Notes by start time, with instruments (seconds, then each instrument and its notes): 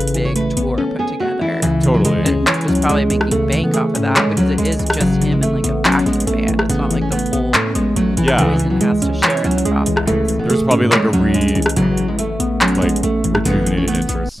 Already playing: 808-style bass A1, synth pluck C#3 E3 A3 B3 C#4, nylon-string guitar B4
0.00 closed hi-hat
0.08 closed hi-hat
0.14 synth pluck E3, closed hi-hat
0.25 nylon-string guitar C#5
0.36 synth pluck A3, nylon-string guitar B4, closed hi-hat
0.57 808-style bass A1, synth pluck B3, closed hi-hat
0.78 synth pluck C#4, nylon-string guitar A4
0.99 synth pluck B3, nylon-string guitar G#4
1.20 synth pluck A3, nylon-string guitar F#4
1.41 synth pluck E3, nylon-string guitar E4
1.62 808-style bass C#2, synth pluck C#3, nylon-string guitar E3, closed hi-hat
1.83 synth pluck E3, closed hi-hat
1.94 nylon-string guitar F#3
2.05 808-style bass C#3, synth pluck G#3, nylon-string guitar G#3, closed hi-hat
2.15 808-style bass C#2
2.26 808-style bass C#2, synth pluck C#4, closed hi-hat
2.47 nylon-string guitar E3, synth pluck C#5, clap, closed hi-hat
2.54 closed hi-hat
2.61 closed hi-hat
2.68 808-style bass C#2, nylon-string guitar F#3, synth pluck C#4, closed hi-hat
2.75 closed hi-hat
2.82 closed hi-hat
2.89 808-style bass C#2, nylon-string guitar G#3, synth pluck G#4, closed hi-hat
3.10 808-style bass C#2, synth pluck E3, closed hi-hat
3.21 cross-stick
3.31 808-style bass C#2, synth pluck C#3, nylon-string guitar A3, closed hi-hat
3.52 synth pluck E3, closed hi-hat
3.63 808-style bass E3, nylon-string guitar B3
3.74 nylon-string guitar A3, synth pluck G#4, closed hi-hat
3.95 808-style bass G#2, synth pluck C#4, closed hi-hat
4.16 808-style bass E3, nylon-string guitar G#3, synth pluck C#5, clap, closed hi-hat
4.27 808-style bass G#2
4.37 808-style bass C#2, nylon-string guitar F#3, synth pluck C#4, closed hi-hat
4.58 808-style bass C#2, synth pluck G#3, nylon-string guitar G#3, closed hi-hat
4.65 closed hi-hat
4.72 closed hi-hat
4.79 808-style bass C#2, synth pluck E3, closed hi-hat
4.86 cross-stick, closed hi-hat
4.93 closed hi-hat
5.00 808-style bass A1, synth pluck C#3, nylon-string guitar F#3, closed hi-hat
5.21 synth pluck E3, closed hi-hat
5.32 nylon-string guitar G#3
5.43 808-style bass G#1, nylon-string guitar A3, synth pluck A3, closed hi-hat
5.64 808-style bass A1, synth pluck B3, closed hi-hat
5.85 nylon-string guitar F#3, synth pluck C#4, clap, closed hi-hat
5.92 closed hi-hat
5.99 closed hi-hat
6.06 808-style bass A1, nylon-string guitar G#3, synth pluck B3, closed hi-hat
6.13 closed hi-hat
6.20 closed hi-hat
6.27 808-style bass A1, nylon-string guitar A3, synth pluck A3, closed hi-hat
6.48 808-style bass A1, synth pluck E3, closed hi-hat
6.59 cross-stick
6.69 808-style bass A1, synth pluck C#3, nylon-string guitar B3, closed hi-hat
6.91 synth pluck E3, closed hi-hat
7.01 nylon-string guitar C#4
7.12 synth pluck A3, nylon-string guitar B3, closed hi-hat
7.19 closed hi-hat
7.26 closed hi-hat
7.33 808-style bass A1, synth pluck B3, closed hi-hat
7.54 808-style bass A2, nylon-string guitar A3, synth pluck C#4, clap, closed hi-hat
7.75 808-style bass A1, nylon-string guitar G#3, synth pluck B3, closed hi-hat
7.96 808-style bass A1, nylon-string guitar F#3, synth pluck A3, closed hi-hat
8.17 808-style bass A1, nylon-string guitar E3, synth pluck E3, closed hi-hat, open hi-hat
8.28 cross-stick, closed hi-hat
8.38 808-style bass C#2, string section C#2 G#2 E3, synth pluck C#3, nylon-string guitar E3, closed hi-hat
8.59 synth pluck E3, closed hi-hat
8.70 nylon-string guitar F#3
8.81 808-style bass C#3, nylon-string guitar G#3, synth pluck G#3, closed hi-hat
8.91 808-style bass C#2
9.02 808-style bass C#2, synth pluck C#4, closed hi-hat
9.23 nylon-string guitar E3, synth pluck C#5, clap, closed hi-hat
9.30 closed hi-hat
9.37 closed hi-hat
9.44 808-style bass C#2, nylon-string guitar F#3, synth pluck C#4, closed hi-hat
9.51 closed hi-hat
9.58 closed hi-hat
9.65 808-style bass C#2, nylon-string guitar G#3, synth pluck G#4, closed hi-hat
9.86 808-style bass C#2, synth pluck E3, closed hi-hat
9.97 cross-stick
10.07 string section C#2 E3, 808-style bass C#2, synth pluck C#3, nylon-string guitar A3, closed hi-hat
10.28 synth pluck E3, closed hi-hat
10.39 808-style bass E3, nylon-string guitar B3
10.50 nylon-string guitar A3, synth pluck G#4, closed hi-hat
10.71 808-style bass G#2, synth pluck C#4, closed hi-hat
10.92 808-style bass E3, nylon-string guitar G#3, synth pluck C#5, clap, closed hi-hat
11.02 808-style bass G#2
11.13 808-style bass C#2, nylon-string guitar F#3, synth pluck C#4, closed hi-hat
11.34 808-style bass C#2, nylon-string guitar G#3, synth pluck G#3, closed hi-hat
11.41 closed hi-hat
11.48 closed hi-hat
11.55 808-style bass C#2, synth pluck E3, closed hi-hat
11.62 cross-stick, closed hi-hat
11.69 closed hi-hat
11.76 808-style bass A1, string section C#2 B2 E3, synth pluck C#3, nylon-string guitar F#3, closed hi-hat
11.97 synth pluck E3, closed hi-hat
12.08 nylon-string guitar G#3
12.19 808-style bass G#1, synth pluck A3, nylon-string guitar A3, closed hi-hat
12.40 808-style bass A1, synth pluck B3, closed hi-hat
12.61 nylon-string guitar F#3, synth pluck C#4, clap, closed hi-hat
12.68 closed hi-hat
12.75 closed hi-hat
12.82 808-style bass A1, nylon-string guitar G#3, synth pluck B3, closed hi-hat
12.89 closed hi-hat
12.96 closed hi-hat
13.03 808-style bass A1, synth pluck A3, nylon-string guitar A3, closed hi-hat
13.24 808-style bass A1, synth pluck E3, closed hi-hat
13.35 cross-stick
13.45 808-style bass A1, string section C#2 B2 E3, synth pluck C#3, nylon-string guitar B3, closed hi-hat
13.66 synth pluck E3, closed hi-hat
13.77 nylon-string guitar C#4
13.88 synth pluck A3, nylon-string guitar B3, closed hi-hat
13.95 closed hi-hat
14.02 closed hi-hat
14.09 808-style bass A1, synth pluck B3, closed hi-hat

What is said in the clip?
big tour put together Totally. and was probably making bank off of that because it is just him and like a backing band it's not like the whole Yeah. poison has to share in the profits there's probably like a re like rejuvenated interest